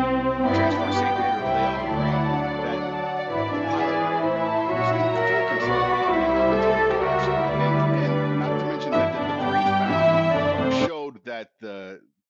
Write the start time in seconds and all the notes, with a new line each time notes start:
Already playing: C2 C4
0.46 G2 B3 E4 D5 G5
0.58 G5
0.69 D4 B5
0.80 D6
0.92 G4 B5
1.04 G5
1.15 F#4 D5
1.28 G5
1.39 C2 G3 E4 C5
1.51 E5
1.62 G5
1.75 C6
1.86 D2 F#3 E4 A4 D5
2.00 D5
2.11 F#5
2.23 A5
2.34 D4 F#5
2.46 D5
2.58 A4
2.70 D5
2.82 F#5
2.93 A5
3.05 F#5
3.18 D5
3.29 G#1 E3 E4 B4
3.41 D5
3.52 D4 E5
3.64 G#5
3.75 G#4 E5
3.89 D5
4.01 B4
4.12 D5
4.22 A1 E4 C5 E5
4.36 E5
4.47 A5
4.58 C6
4.68 A#1 F#3 F#4 C#5
4.80 E5
4.92 E4 F#5
5.05 A#5
5.15 A#4 F#5
5.27 E5
5.38 C#5
5.51 E5
5.61 B1 B3 F#4 D5
5.74 F#5
5.86 B5
5.98 D6
6.07 C2 G3 E4 C5 E5
6.54 A4
6.90 G4
7.00 C#2 G3 F#4 A#4 E5
7.38 E4
7.49 D2 G3 E4 B4 D5
7.97 G3 D4 B4 D5
8.45 D2 F#3 A4 D5
8.93 G2 E3 B3 D4 E4 E5
9.17 G2 D3 B3 D4 D5
9.41 G2 G3 B3 D4 G4 G5
9.64 G2 B3 D4
9.87 G2 E3 B3 D4 E4 E5
10.11 G2 B3 D4
10.34 F#2 D3 A3 D4 D5
10.57 F#2 C3 A3 C4 D4 C5
10.80 F#2 A3 D4